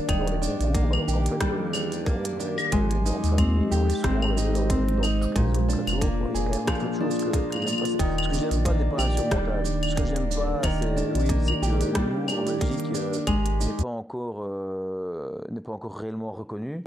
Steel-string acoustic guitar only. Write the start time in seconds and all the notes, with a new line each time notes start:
Already playing: G3 A#3 D4 G4
0.09 D#3
0.42 D4
0.75 A#3
1.08 G4
1.41 G3
1.74 D4
2.07 A#3
2.39 D4
2.72 G#3
3.06 D#4
3.38 C4
3.71 G4
4.04 C4
4.37 D#4
4.70 C4
5.03 D#4
5.36 A#2
5.68 D4
6.01 A#3
6.34 G#4
6.68 F3
7.00 D4
7.33 A#3
7.66 D4
7.99 D#3
8.32 D4
8.65 A#3
8.98 G4
9.31 G3
9.64 D4
9.97 A#3
10.31 D4
10.63 D#3
10.96 D4
11.29 A#3
11.62 G4
11.95 G3
12.28 D4
12.61 A#3
12.94 D4
13.27 G#3
13.60 D#4